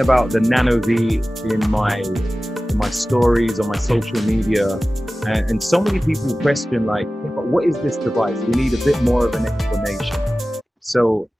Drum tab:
CC |----------------|----------------|----------------|----------------|
HH |----------------|----------------|--o---o---o---o-|----------------|
SH |xxxxxxxxxxxxxxxx|xxxxxxxxxxxxxxxx|xxxxxxxxxxxxxxxx|----------------|
CP |------------x---|------------x---|------------x---|----------------|
SD |------rr---r----|---r-o---rr---ro|------rr---r----|----------------|
T2 |-------o-----o--|-------o-----o--|-------o-----o--|----------------|
BD |o---o---o---o---|o---o---o---o---|o---o---o---o---|----------------|

CC |x---------------|
HH |--o---o---o---o-|
SH |xxxxxxxxxxxxxxxx|
CP |------------x---|
SD |------rr---r----|
T2 |-------o-----o--|
BD |o---o---o---o---|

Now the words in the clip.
about the Nano V in my in my stories on my social media, and, and so many people question like, yeah, but what is this device? We need a bit more of an explanation. So,